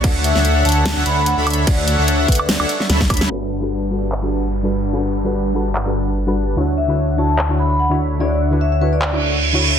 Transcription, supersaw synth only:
X:1
M:4/4
L:1/16
Q:"Swing 16ths" 1/4=147
K:D
V:1 name="Supersaw synth"
[DAcef]3 [DAcef]3 [DAcef] z2 [DAcef] [DAcef] z2 [DAceb]3 | [DAcef]3 [DAcef]3 [DAcef] z2 [DAcef] z2 [DAceb]4 | [G,DBfa]3 [G,DBfa]3 [G,DBfa] z2 [G,DBfa] [G,DBfa] z2 [G,DBfa]3 | [G,DBfa]3 [G,DBfa]3 [G,DBfa] z2 [G,DBfa] [G,DBfa] z2 [G,DBfa]3 |
[D,Dcef]3 [D,Dcef]3 [D,Dcef] z2 [D,Dcef] [D,Dcef] z2 [D,Dceb]3 | [D,Dcef]3 [D,Dcef]3 [D,Dcef] z2 [D,Dcef] [D,Dcef] z2 [D,Dceb]3 |]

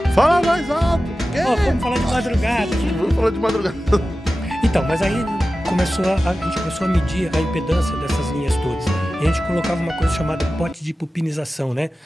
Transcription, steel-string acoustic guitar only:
X:1
M:4/4
L:1/8
Q:"Swing" 1/4=157
K:A
V:1 name="Steel-string acoustic guitar"
[E,,B,,E,G,B,E] [E,G,B,E] [E,G,B,E] [E,G,B,E] [E,,B,,E,G,B,E] [E,G,B,E] [E,G,B,E] [E,G,B,E] | [E,,B,,E,G,B,E] [E,G,B,E] [E,G,B,E] [E,G,B,E] [E,,B,,E,G,B,E] [E,G,B,E] [E,G,B,E] [E,G,B,E] | [A,,E,A,CE] [A,CE] [E,A,CE] [A,CE] [A,,E,A,CE] [A,CE] [E,A,CE] [A,CE] | [A,,E,A,CE] [A,CE] [E,A,CE] [A,CE] [A,,E,A,CE] [A,CE] [E,A,CE] [A,CE] |
[A,,E,A,CE] [A,CE] [E,A,CE] [A,CE] [A,,E,A,CE] [A,CE] [E,A,CE] [A,CE] | [D,A,DF] [A,DF] [D,A,DF] [A,DF] [D,A,DF] [A,DF] [D,A,DF] [A,DF] | [A,,E,A,CE] [A,CE] [E,A,CE] [A,CE] [A,,E,A,CE] [A,CE] [E,A,CE] [A,CE] |]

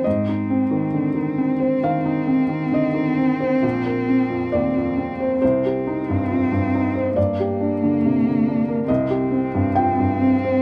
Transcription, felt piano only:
X:1
M:4/4
L:1/16
Q:1/4=68
K:Cm
V:1 name="Felt piano"
e8 f4 e2 z2 | z4 d4 c8 | d8 e4 g4 |]
V:2 name="Felt piano" clef=bass
A,, E C E, D, E, C c E, E C E, D, E, C c | B,,, B C F,, E,, F,, C c C,, G E G,, F,, G,, E c | G,, G D D, C, D, D B C,, G C G,, F,, G,, C c |]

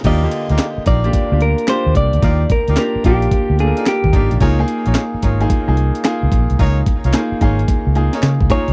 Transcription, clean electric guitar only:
X:1
M:4/4
L:1/16
Q:"Swing 16ths" 1/4=110
K:Eb
V:1 name="Clean electric guitar"
e6 d4 B2 c2 d2- | d2 B2 B2 G4 A2 G3 z | z16 | z12 z2 _d2 |]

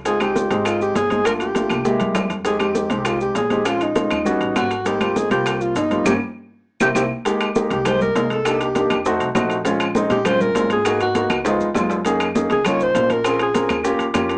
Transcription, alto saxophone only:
X:1
M:4/4
L:1/8
Q:1/4=200
K:Cphr
V:1 name="Alto saxophone"
A G3 F G A2 | B G4 z3 | A G3 F G A2 | F E4- E ^F2 |
G2 A G2 F E2 | G z4 G G z | [K:Ab] z3 G c B2 =A- | =A G3 z4 |
z3 G c B2 A- | A _G3 z4 | z3 A d c2 B- | B A3 z4 |]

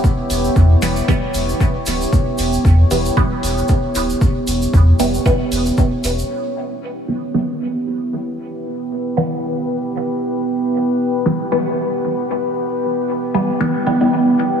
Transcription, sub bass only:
X:1
M:4/4
L:1/8
Q:"Swing 16ths" 1/4=115
K:Edor
V:1 name="Sub bass" clef=bass
z E,,, E,, E,,, z E,,, z D,,, | z E,,, E,, E,,, z E,,, z D,,, | z E,,, E,, E,,, z E,,, z E,,, | z8 |
z8 | z8 | z8 |]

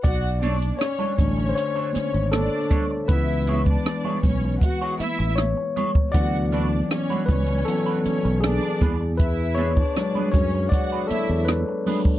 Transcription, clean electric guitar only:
X:1
M:4/4
L:1/16
Q:1/4=79
K:Bdor
V:1 name="Clean electric guitar"
z2 [A,DAc] z2 [A,DAc] z3 [A,DAc] z4 [A,DAc] z | z2 [B,EGc] z2 [B,EGc] z3 [B,EGc] z4 [B,EGc] z | z2 [A,DFB] z2 [A,DFB] z3 [A,DFB] z4 [B,DGB] z | z2 [B,DGB] z2 [B,DGB] z3 [B,DGB] z4 [B,DGB] z |]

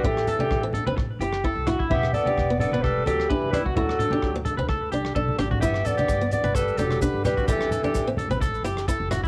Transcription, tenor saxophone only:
X:1
M:4/4
L:1/8
Q:"Swing 16ths" 1/4=129
K:Ador
V:1 name="Tenor saxophone" clef=bass
E,3 z4 z | B, B,2 B, G, F, E, G, | F,3 z4 z | B, B,2 B, G, F, D, G, |
E,3 z4 z |]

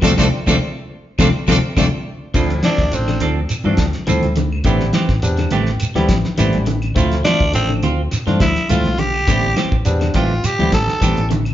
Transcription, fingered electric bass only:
X:1
M:4/4
L:1/16
Q:"Swing 16ths" 1/4=104
K:Am
V:1 name="Fingered electric bass" clef=bass
D,, D,, z D,, z4 D,, z D,, z D,, z3 | D,,2 z D,, A,,,2 D,,2 z G,, D,, z D,, D,,3 | A,,,2 z A,,, E,,2 A,,,2 z D,, A,,, z A,,, A,,,3 | D,,2 z D,, A,,,2 D,,2 z G,, D,, z D,, B,,,3 |
A,,,2 z A,,, E,,2 A,,,2 z D,, A,,, z A,,, A,,,3 |]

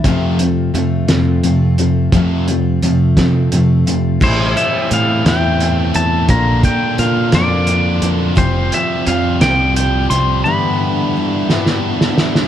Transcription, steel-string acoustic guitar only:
X:1
M:6/8
L:1/8
Q:3/8=58
K:Flyd
V:1 name="Steel-string acoustic guitar"
[F,,C,F,A,CF] [F,A,CF] [F,A,CF] [F,,C,F,A,CF] [F,A,CF] [F,A,CF] | [F,,C,F,A,CF] [F,A,CF] [F,A,CF] [F,,C,F,A,CF] [F,A,CF] [F,A,CF] | [A,,E,G,CE]2 [E,G,C] [A,,E,G,CE]2 [G,CE] | [_B,,D,_B,DF]2 [D,B,DF] [B,,D,B,DF]2 [B,DF] |
[F,G,CF]2 [F,G,CF] [F,G,CF]2 [G,CF] | [G,,D,E,G,B,E]2 [E,G,B,E] [G,,D,E,G,B,E]2 [E,G,B,E] |]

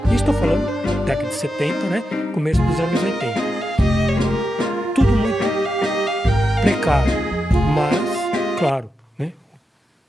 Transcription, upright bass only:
X:1
M:3/4
L:1/8
Q:1/4=144
K:Cm
V:1 name="Upright bass" clef=bass
G,,,4 G,,,2 | z6 | [K:Fm] F,,, z4 z | F,,,4 z2 |
G,,, z4 z | A,,,3 C,, E,, F,, | F,,, z4 z |]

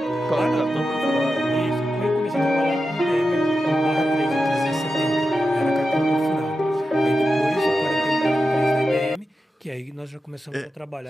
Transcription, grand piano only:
X:1
M:7/8
L:1/8
Q:1/4=92
K:Ebmix
V:1 name="Grand piano"
E E2 D E2 A | D2 F E E E D- | D E2 D E2 G | E2 G E E E c |]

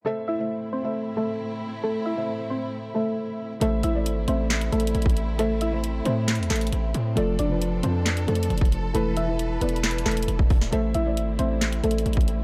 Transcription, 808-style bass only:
X:1
M:4/4
L:1/16
Q:1/4=135
K:Am
V:1 name="808-style bass" clef=bass
z16 | z16 | A,,,2 A,,,2 ^G,,,2 A,,,4 A,,,2 A,,,4- | A,,,6 A,,3 E,, A,,,2 A,,,2 A,,2 |
F,,,2 F,,,4 F,,4 F,,2 F,,,4 | E,,,6 E,,,4 E,,,2 E,,,3 D,,, | A,,,2 A,,,2 ^G,,,2 A,,,4 A,,,2 A,,,4 |]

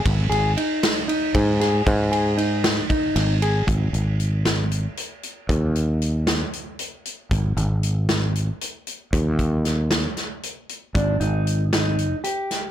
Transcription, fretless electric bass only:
X:1
M:7/8
L:1/8
Q:1/4=116
K:Eb
V:1 name="Fretless electric bass" clef=bass
A,,, A,,, z3 A,,2 | A,,4 z A,,,2 | A,,, A,,,4 z2 | E,,4 z3 |
A,,, A,,,4 z2 | E,,4 z3 | A,,, A,,,4 z2 |]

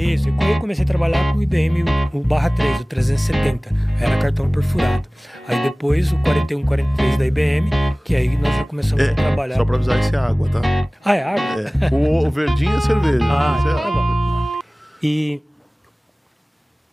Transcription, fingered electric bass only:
X:1
M:4/4
L:1/16
Q:1/4=82
K:Db
V:1 name="Fingered electric bass" clef=bass
D,,2 E,, z D,,2 D,,2 E,,2 D,, z B,,,3 z | A,,,2 G,,, z A,,,2 A,,,2 G,,,2 G,,, z4 z | D,,2 E,, z D,,2 D,,2 E,,2 D,, z B,,,3 z | A,,,2 G,,, z A,,,2 A,,,2 G,,,2 G,,, z4 z |
D,,2 E,, z D,,2 D,,2 E,,2 D,, z B,,,3 z |]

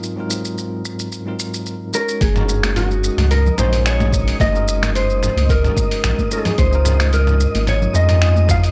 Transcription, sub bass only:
X:1
M:4/4
L:1/16
Q:"Swing 16ths" 1/4=110
K:Gblyd
V:1 name="Sub bass" clef=bass
z16 | G,,,6 z D,,2 z B,,,4- B,,, z | G,,,6 z D,,2 z3 B,,, z3 | D,,6 z A,,,2 z F,,4- F,, z |]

